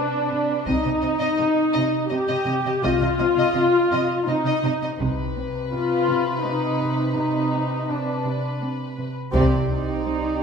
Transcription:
Already playing: C3 C4 D4 B4
0.30 C3
0.65 C2 C3 D#4 D#5, taiko
0.83 C3 D#5
1.02 C3 C4 D#5
1.19 C3 D#5
1.38 C3 D#5
1.73 C3 D#5
2.10 C3 C4 G4 D#5
2.27 C3 D#5
2.46 C3 D#5
2.64 C3 D#5
2.82 C2 C3 F4 D#5
3.00 C3 D#5
3.18 C3 C4 D#5
3.36 C3 D#5
3.54 C3 D#5
3.91 C3 D#5
4.27 C3 C4 D#4 D#5
4.45 C3 D#5
4.64 C3 D#5
4.82 C3 D#5
4.99 C2 C3 B4, taiko
5.37 C4
5.72 C3 F4
6.09 C3
6.45 C4 D#4
6.81 C3
7.16 C3 D#4
7.53 C4
7.89 C3 D4 B4
8.25 C3
8.61 C4
8.98 C3
9.33 C2 C3 C4 G4 D5, taiko
9.70 C3 D#4
10.07 C4

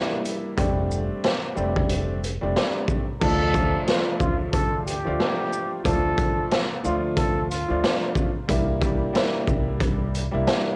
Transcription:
Already playing: G3 A#3 D4 E4
0.25 closed hi-hat, shaker
0.57 F1 G3 A3 C4 D4, kick, closed hi-hat
0.91 shaker
1.24 snare, closed hi-hat
1.55 F1 G3 A3 C4 D4, shaker
1.76 kick
1.89 closed hi-hat
2.24 closed hi-hat, shaker
2.41 F1 G3 A3 C4 D4
2.56 snare, closed hi-hat
2.88 kick, shaker
3.21 D2 F3 A3 D4 F4 A4, kick, crash
3.53 F3 A3 D4 F4, kick, closed hi-hat, shaker
3.87 F3 A3 D4 F4, snare, closed hi-hat
4.19 D2 F4, kick, shaker
4.52 A4, kick, closed hi-hat
4.86 G4, closed hi-hat, shaker
5.05 D2 F3 A3 D4 F4
5.20 snare, closed hi-hat
5.53 shaker
5.84 D2 F3 A3 D4 F4 A4, kick, closed hi-hat
6.18 kick, closed hi-hat, shaker
6.51 snare, closed hi-hat
6.83 D2 F3 A3 D4 F4, shaker
7.16 A4, kick, closed hi-hat
7.50 F4, closed hi-hat, shaker
7.68 D2 F3 A3 D4 F4
7.84 snare, closed hi-hat
8.15 kick, shaker
8.48 C2 G3 A#3 D4 E4, kick, closed hi-hat
8.81 G3 A#3 D4 E4, kick, closed hi-hat, shaker
9.13 G3 A#3 D4 E4, snare, closed hi-hat
9.47 C2, kick, shaker
9.80 kick, closed hi-hat
10.15 closed hi-hat, shaker
10.31 C2 G3 A#3 D4 E4
10.47 snare, closed hi-hat

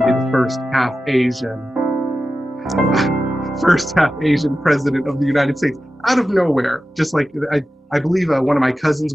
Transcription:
0.00 G4 E5
0.06 C3
1.76 C4 D4 E4
2.65 C2
2.71 G2
2.77 C3 C5
2.82 E3
2.87 D4
2.94 G4

